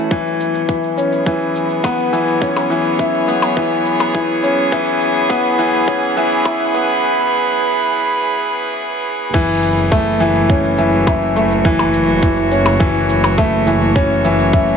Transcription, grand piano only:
Already playing: E3 A3 C#4 E4
0.11 E3
0.68 E3
0.97 C#4
1.26 E3
1.84 B3
2.13 E3
2.42 C#4
2.70 E3
2.99 E4
3.28 B3
3.57 E3
4.14 E3
4.43 C#4
4.72 E3
5.30 B3
5.59 E3
5.88 C#4
6.17 E3
6.45 E4
6.74 B3
9.34 E3
9.92 A3
10.20 E3
10.50 C#4
10.78 E3
11.07 E4
11.36 A3
11.65 E3
12.23 E3
12.52 C#4
12.80 E3
13.38 A3
13.67 E3
13.96 C#4
14.25 E3
14.53 E4

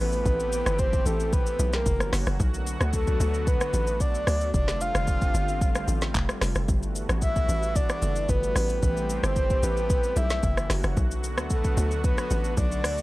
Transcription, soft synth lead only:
Already playing: B4
0.25 B4
0.79 C5
1.06 A4
1.33 B4
1.74 A#4
2.94 A4
3.47 B4
4.01 D5
4.54 D5
4.81 F5
7.22 E5
7.76 D5
8.29 B4
8.83 B4
9.24 C5
9.64 B4
10.17 E5
11.51 A4
12.05 B4
12.58 D5

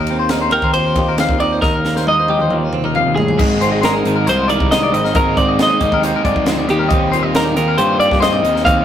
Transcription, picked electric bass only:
Already playing: D#2
0.62 D#2
0.96 D#2
1.29 D#2
1.63 D#2
2.39 D#2
2.50 D#2
3.06 D#2
3.39 G#1
4.05 G#1
4.28 C2
4.60 C2
4.93 G#1
5.15 G#1
5.37 G#1
5.81 G#1
5.92 D#2
6.25 G#2
6.35 D2
6.69 D#2
7.56 D#2
7.78 G2
8.11 G2
8.43 D#2
8.66 D#2

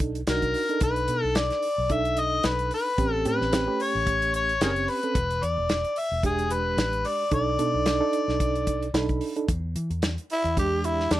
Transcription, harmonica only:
0.30 A#4
0.83 B4
1.22 A4
1.37 D5
1.92 E5
2.20 D#5
2.46 B4
2.74 B4
3.28 B4
3.81 C#5
4.35 C#5
4.63 G#4 A#4 C#5
4.89 B4
5.44 D5
5.98 E5
6.25 G#4
6.53 B4
7.07 D5
7.34 D5

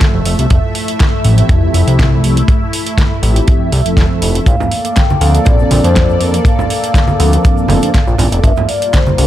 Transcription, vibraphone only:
4.47 F5
5.21 F5
5.45 D5
5.84 C5
6.20 A#4
6.46 F5
8.44 E5
8.69 D5
8.93 C5

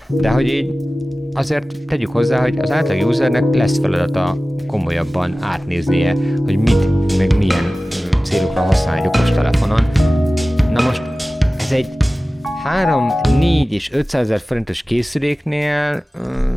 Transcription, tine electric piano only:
0.09 C#3 C#4 D#4 E4 A#4
2.16 C#3 C#4 D#4 E4 A#4
2.58 A#4 D#5
2.81 G#4 C#5
3.00 E4 A#4
3.23 D#4 G#4
3.40 C#3 C#4 D#4 F4 B4
5.87 C#3 C#4 D#4 F4 B4
6.67 F#3 C#4 E4 G#4 A#4
8.34 A#4 E5
8.57 C#5 F#5
8.74 D#5 G#5
8.97 A#4 E5
9.15 A#2 A#3 D4 G#4 B4
9.96 D#3 A#3 C#4 E4 D#5
10.05 F#4
12.45 G#5 C#6
12.85 D#5 G#5
13.10 C#5 F#5
13.26 C#4 G#4

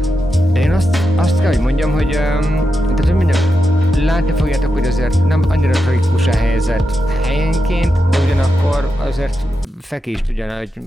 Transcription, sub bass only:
Already playing: F1
0.33 F2
1.53 F1
3.03 F2
3.94 F1
5.13 F2
6.34 F1
7.84 F2
8.73 F1

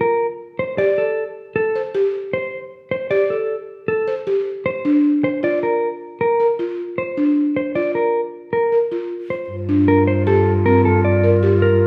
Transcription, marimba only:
0.78 G4
1.76 C5
1.95 G4
3.11 G4
4.08 C5
4.27 G4
4.85 D4
5.43 F4
6.40 A#4
6.59 F4
7.17 D4
7.75 F4
8.72 A#4
8.92 F4
9.69 D4
10.27 G4
10.66 C4
11.24 A#4
11.43 G4

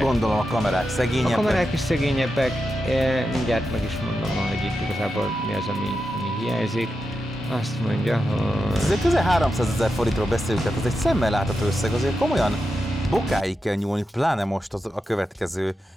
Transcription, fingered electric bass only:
Already playing: D1
0.60 B0
1.51 B0
2.41 B0
3.33 D1
4.24 B0
8.76 B0
9.66 E1
10.56 D1
11.45 F#1
12.37 B0
13.28 F#1

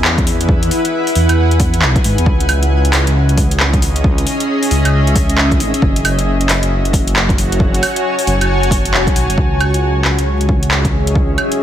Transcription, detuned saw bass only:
Already playing: E2
1.15 E2
1.29 E2
1.38 E2
1.82 B1
2.05 G#2
2.18 E2
2.26 C#2
2.94 C#2
3.07 C#2
3.38 C#2
4.71 C#2
4.85 C#2
4.93 C#2
5.60 G#1
5.82 F#1
6.49 F#1
6.63 F#1
6.93 F#1
8.27 F#1
8.41 F#1
8.49 F#1
8.94 E1
9.16 B1
9.29 F#1
9.38 C#2
10.05 C#2
10.18 C#2
10.49 C#2

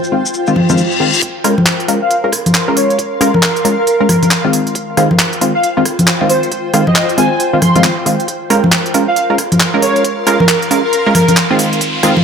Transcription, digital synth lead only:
2.02 F5
2.77 C#5
3.34 A#4
3.43 A#4
3.78 A#4
3.87 A#4
4.09 A#4
4.22 A#4
5.55 F5
6.29 C5
6.87 D#5
6.96 D#5
7.18 G#5
7.31 G#5
7.62 C6
7.76 C6
9.08 F5
9.82 C#5
10.40 A#4
10.49 A#4
10.84 A#4
10.93 A#4
11.15 A#4
11.28 A#4

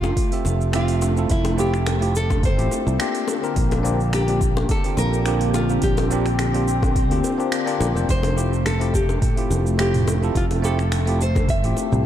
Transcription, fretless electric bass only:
Already playing: F1
0.45 F1
1.30 F1
2.58 A1
2.87 C2
3.56 A#1
4.97 A#1
5.82 A#1
7.11 D2
7.80 A#1
7.95 F1
8.09 F1
9.50 F1
10.35 F1
11.64 A1
11.92 C2

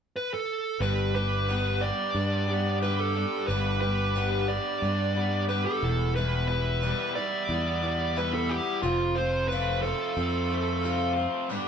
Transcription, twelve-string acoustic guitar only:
0.81 G2 D3 G3 B3 D4 G4
1.14 G3 B3 D4 G4
1.48 G2 D3 G3 B3 D4 G4
1.82 G3 B3 D4 G4
2.15 G3 B3 D4 G4
2.48 G3 B3 D4 G4
2.82 G2 D3 G3 B3 D4 G4
3.15 G3 B3 D4 G4
3.48 G2 D3 G3 B3 D4 G4
3.81 G3 B3 D4 G4
4.15 G2 D3 G3 B3 D4 G4
4.48 G3 B3 D4 G4
4.81 G3 B3 D4 G4
5.15 G3 B3 D4 G4
5.48 G2 D3 G3 B3 D4 G4
5.82 E3 G3 B3 E4
6.16 E2 B2 E3 G3 B3 E4
6.48 E3 G3 B3 E4
6.82 E2 B2 E3 G3 B3 E4
7.16 E3 G3 B3 E4
7.49 E3 G3 B3 E4
7.82 E3 G3 B3 E4
8.16 E2 B2 E3 G3 B3 E4
8.48 E3 G3 B3 E4
8.82 F2 C3 F3 A3 C4 F4
9.17 F3 A3 C4 F4
9.50 F2 C3 F3 A3 C4 F4
9.84 F3 A3 C4 F4
10.17 F3 A3 C4 F4
10.50 F3 A3 C4 F4
10.83 F2 C3 F3 A3 C4 F4
11.16 F3 A3 C4 F4
11.49 G2 D3 G3 B3 D4 G4

